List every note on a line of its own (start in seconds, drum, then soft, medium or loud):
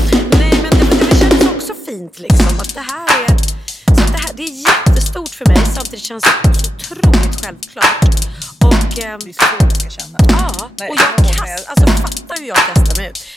0.13 snare medium
0.13 closed hi-hat medium
0.32 kick loud
0.32 snare medium
0.32 closed hi-hat medium
0.52 snare medium
0.52 closed hi-hat medium
0.72 kick medium
0.72 snare medium
0.72 closed hi-hat medium
0.82 snare medium
0.92 snare medium
0.92 closed hi-hat medium
1.01 snare medium
1.11 kick loud
1.11 snare medium
1.11 closed hi-hat medium
1.21 snare medium
1.31 snare loud
1.31 closed hi-hat medium
1.41 snare medium
2.30 kick loud
2.30 closed hi-hat medium
2.30 crash loud
2.40 snare medium
2.49 closed hi-hat medium
2.59 closed hi-hat medium
2.64 closed hi-hat medium
2.69 closed hi-hat medium
2.89 closed hi-hat medium
3.09 clap loud
3.09 closed hi-hat medium
3.28 kick medium
3.28 closed hi-hat medium
3.38 closed hi-hat medium
3.43 closed hi-hat medium
3.48 closed hi-hat medium
3.68 open hi-hat medium
3.88 kick loud
3.88 closed hi-hat medium
3.98 snare medium
4.07 closed hi-hat medium
4.17 closed hi-hat medium
4.22 closed hi-hat medium
4.27 closed hi-hat medium
4.47 closed hi-hat medium
4.67 clap loud
4.67 closed hi-hat medium
4.86 kick medium
4.86 closed hi-hat medium
4.96 closed hi-hat medium
5.01 closed hi-hat medium
5.06 closed hi-hat medium
5.26 open hi-hat medium
5.46 kick loud
5.46 closed hi-hat medium
5.56 snare medium
5.65 closed hi-hat medium
5.75 closed hi-hat soft
5.80 closed hi-hat medium
5.85 closed hi-hat medium
6.05 closed hi-hat medium
6.25 clap loud
6.25 closed hi-hat medium
6.44 kick medium
6.44 closed hi-hat medium
6.54 closed hi-hat soft
6.59 closed hi-hat medium
6.64 closed hi-hat medium
6.84 open hi-hat medium
7.04 kick loud
7.04 closed hi-hat medium
7.14 snare medium
7.23 closed hi-hat medium
7.33 closed hi-hat soft
7.38 closed hi-hat medium
7.43 closed hi-hat medium
7.63 closed hi-hat medium
7.82 clap loud
7.82 closed hi-hat medium
8.02 kick medium
8.02 closed hi-hat medium
8.12 closed hi-hat medium
8.17 closed hi-hat medium
8.22 closed hi-hat medium
8.42 open hi-hat medium
8.61 kick loud
8.61 closed hi-hat medium
8.71 snare medium
8.81 closed hi-hat medium
8.91 closed hi-hat soft
8.96 closed hi-hat medium
9.01 closed hi-hat medium
9.21 closed hi-hat medium
9.40 clap loud
9.40 closed hi-hat medium
9.60 kick medium
9.60 closed hi-hat medium
9.70 closed hi-hat soft
9.75 closed hi-hat medium
9.80 closed hi-hat medium
10.00 open hi-hat medium
10.19 kick loud
10.19 closed hi-hat medium
10.29 snare medium
10.39 closed hi-hat medium
10.49 closed hi-hat medium
10.54 closed hi-hat medium
10.59 closed hi-hat medium
10.79 closed hi-hat medium
10.98 clap loud
10.98 closed hi-hat medium
11.18 kick medium
11.18 closed hi-hat medium
11.28 closed hi-hat medium
11.33 closed hi-hat medium
11.38 closed hi-hat medium
11.58 open hi-hat medium
11.77 kick loud
11.77 closed hi-hat medium
11.87 snare medium
11.97 closed hi-hat medium
12.07 closed hi-hat medium
12.12 closed hi-hat medium
12.17 closed hi-hat medium
12.36 closed hi-hat medium
12.56 clap loud
12.56 closed hi-hat medium
12.76 kick medium
12.76 closed hi-hat medium
12.86 closed hi-hat medium
12.90 closed hi-hat medium
12.95 closed hi-hat medium
13.15 open hi-hat medium